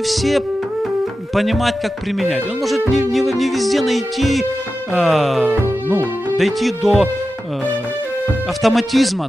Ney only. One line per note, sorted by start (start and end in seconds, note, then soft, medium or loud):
0.00 0.18 A4 medium
0.19 0.39 G4 medium
0.42 0.65 G4 medium
0.64 0.87 A4 medium
0.85 1.08 G4 medium
1.06 1.31 A#4 medium
1.29 1.54 C5 medium
1.53 1.94 D5 medium
2.19 2.43 C5 medium
2.42 2.65 A#4 medium
2.63 2.88 A4 medium
2.87 3.10 G4 medium
3.10 3.33 G4 medium
3.31 3.57 F4 medium
3.55 3.79 G4 medium
3.77 3.99 A4 medium
3.97 4.20 A#4 medium
4.21 4.31 C5 medium
4.29 4.37 A#4 medium
4.35 4.89 C5 medium
4.89 5.14 C5 loud
5.12 5.36 A#4 medium
5.34 5.61 A4 medium
5.59 5.79 G4 medium
5.80 6.05 G4 medium
6.03 6.26 F4 medium
6.24 6.51 G4 medium
6.49 6.71 A4 medium
6.70 6.95 A#4 medium
6.93 7.34 C5 medium
7.61 7.82 D5 medium
7.82 8.07 D5 medium
8.05 8.53 C5 medium
8.51 8.75 D5 medium
8.73 8.97 A#4 medium
8.96 9.09 C5 medium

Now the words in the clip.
все понимать, как применять, он может не, не, не везде найти, э, ну, дойти до э, автоматизма,